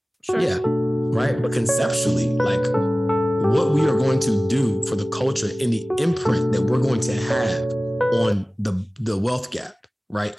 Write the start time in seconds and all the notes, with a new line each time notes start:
0.29 F#4
0.64 B2 A3 D4 A4
1.69 C#5
2.06 B2 A3 D4
2.40 B4
2.74 A2 G3 C#4 A4
3.09 A4
3.44 G4
3.79 A4
5.90 F#4
6.25 B2 A3 D4 A4
7.30 C#5
8.01 B4